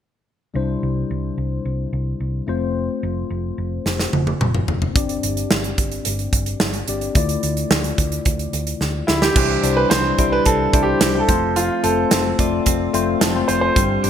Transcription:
0.54 C2 C3 G3 D4 E4 C5
0.83 C2
1.11 C2
1.38 C2
1.65 C2
1.93 C2
2.20 C2
2.47 F1 A3 C4 F4 C5
3.03 F1
3.30 F1
3.58 F1
3.86 F1, snare
3.99 snare
4.13 F1, high tom
4.27 high tom
4.40 F1, mid tom
4.55 mid tom
4.68 F1, floor tom
4.82 floor tom
4.94 G1 G2 C4 D4 G4 D5, kick, closed hi-hat
5.09 closed hi-hat
5.23 G1, closed hi-hat
5.37 closed hi-hat
5.51 G1, snare
5.64 closed hi-hat
5.78 G1, kick, closed hi-hat
5.92 closed hi-hat
6.05 G1, closed hi-hat
6.19 closed hi-hat
6.33 G1, kick, closed hi-hat
6.46 closed hi-hat
6.60 G1, snare
6.73 closed hi-hat
6.88 G1 C4 D4 G4 D5, closed hi-hat
7.01 closed hi-hat
7.14 D2 D3 A3 E4 F4 D5, kick, closed hi-hat
7.29 closed hi-hat
7.43 D2, closed hi-hat
7.57 closed hi-hat
7.71 D2, snare
7.84 closed hi-hat
7.98 D2, kick, closed hi-hat
8.12 closed hi-hat
8.25 D2, kick, closed hi-hat
8.39 closed hi-hat
8.53 D2, closed hi-hat
8.67 closed hi-hat
8.81 D2, snare
9.07 D2 E4, snare
9.22 G4, snare
9.36 C2 C3 E3 G3 D4 E4 C5, kick, crash
9.63 C2 G3 D4 E4 C5, closed hi-hat
9.77 B4
9.90 C2 C4 C5, snare, closed hi-hat
10.18 C2 G3 C4 D4 E4 C5, kick, closed hi-hat
10.32 D4 B4
10.46 C2 C4 A4, kick, closed hi-hat
10.73 C2 G3 D4 E4 C5, kick, closed hi-hat
10.83 G4
11.01 C2 G4, snare, closed hi-hat
11.14 G3 D4 E4 C5
11.20 A4
11.28 F1 F3 A3 C4 F4 C5, kick, closed hi-hat
11.56 F3 F4, closed hi-hat
11.83 F1 A3 C4 F4 A4 C5, closed hi-hat
12.11 F1 C4, snare, closed hi-hat
12.38 F1 A3 C4 F4 D5, kick, closed hi-hat
12.66 F1 C4, kick, closed hi-hat
12.93 F1 A3 C4 F4 C5, closed hi-hat
13.21 F1 A4, snare, closed hi-hat
13.35 A3 C4 F4 C5
13.48 F1 F4 C5, closed hi-hat
13.61 C5
13.76 G1 G2 G3 C4 D4 C5, kick, closed hi-hat
14.03 G1 G3 C4 D4 C5, closed hi-hat

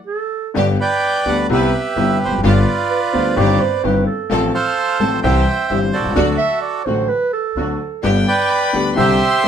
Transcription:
0.06 A4
0.54 G1 G2 D3 G3 B3 D4 G4
0.80 B4 D5 G5
1.25 D2 D3 G3 B3 D4 G4 F#5
1.49 C2 C3 G3 B3 C4 E4 G4 B4
1.54 E5
1.96 G1 G2 C3 G3 B3 C4 E4 B4
2.25 E1 E2 C5
2.32 F1 F2
2.38 F#1 F#2
2.43 G1 G2 D3 G3 B3 F4 G4 B4
2.48 D5
2.90 B4
3.13 D2 D3 G3 B3 F4 G4 C5
3.36 G1 G2 D#3 G3 C4 D#4 G4 D5
3.61 C5
3.84 G1 G2 D#3 G3 C4 D#4 G4 B4
4.06 A4
4.30 A1 A2 F3 A3 C4 F4 A4
4.54 A4 C5 F5
5.00 A1 A2 F3 A3 C4 F4 A4 A5
5.22 C2 C3 E3 G3 C4 E4 G4 C5 E5 G5
5.68 G1 G2 E3 G3 C4 E4 G4 E5
5.93 F#4 A4 D5
5.99 B1
6.04 C2
6.09 C#2
6.16 D2 D3 F#3 A3 D4 F#4
6.37 E5
6.62 D5
6.85 A1 A2 D3 F#3 A3 D4 F#4 C5
7.08 B4
7.33 A4
7.55 D2 D3 F#3 A3 D4 F#4
8.03 G1 G2 D3 G3 B3 D4 G4 G5
8.27 B4 D5 G5
8.50 B5
8.73 D2 D3 G3 B3 D4 G4 F#5
8.95 C2 C3 D3 G3 C4 D4 G4 C5 E5 C6
9.00 G4
9.43 G1 G2 D3 G3 C4 D4 G4

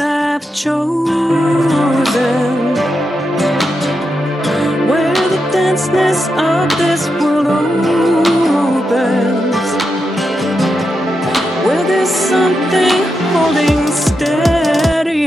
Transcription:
1.29 D3 D4 F4 C5 E5
1.58 D3 D4 F4 C5 D5
1.78 D3 D4 F4 C5 E5
1.97 D3 D4 F4 C5 E5
2.07 finger snap, clap
2.26 D3 D4 F4 C5 D5
2.55 D3 D4 F4 C5 D5
2.84 D3 D4 F4 C5 E5
3.13 D3 D4 F4 C5 D5
3.33 D3 D4 F4 C5 E5
3.52 D3 D4 F4 C5 E5
3.61 finger snap, clap
3.81 D3 D4 F4 C5 D5
4.10 D3 D4 F4 C5 D5
4.39 D3 D4 F4 C5 E5
4.68 D3 D4 F4 C5 D5
4.87 D3 D4 F4 C5 E5
5.07 D3 D4 F4 C5 E5
5.16 finger snap, clap
5.36 D3 D4 F4 C5 D5
5.65 D3 D4 F4 C5 D5
5.94 D3 D4 F4 C5 E5
6.23 D3 D4 F4 C5 D5
6.42 D3 D4 F4 C5 E5
6.61 D3 D4 F4 C5 E5
6.71 finger snap, clap
7.00 D3 D4 F4 C5 F5
7.10 D3 D4 F4 C5 F5
7.49 G3 D4 A4 B4 F5
7.78 G3 D4 A4 B4 E5
7.97 G3 D4 A4 B4 F5
8.16 G3 D4 A4 B4 F5
8.26 finger snap, clap
8.45 G3 D4 A4 B4 E5
8.74 G3 D4 A4 B4 E5
9.03 G3 D4 A4 B4 F5
9.32 G3 D4 A4 B4 E5
9.52 G3 D4 A4 B4 F5
9.71 G3 D4 A4 B4 F5
9.81 finger snap, clap
10.00 G3 D4 A4 B4 E5
10.29 G3 D4 A4 B4 E5
10.58 F3 C4 G4 A4 E5, riser
10.87 F3 C4 G4 A4 D5
11.07 F3 C4 G4 A4 E5
11.26 F3 C4 G4 A4 E5
11.36 finger snap, clap
11.55 F3 C4 G4 A4 D5
11.84 F3 C4 G4 A4 D5
12.13 F3 C4 G4 A4 E5
12.42 F3 C4 G4 A4 D5
12.61 F3 C4 G4 A4 E5
12.81 F3 C4 G4 A4 E5
12.90 finger snap, clap
13.20 F3 C4 G4 A4 F5
13.29 F3 C4 G4 A4 F5
13.68 D3 D4 F4 C5 D5 E5, kick, closed hi-hat, riser
13.87 closed hi-hat
13.97 D3 D4 F4 C5 D5, closed hi-hat
14.02 closed hi-hat
14.07 kick, closed hi-hat
14.16 D3 D4 F4 C5 E5
14.26 closed hi-hat
14.36 D3 D4 F4 C5 E5
14.45 kick, closed hi-hat
14.55 E5
14.65 D3 D4 F4 C5 D5, closed hi-hat
14.74 closed hi-hat
14.79 closed hi-hat
14.84 E5, kick, closed hi-hat

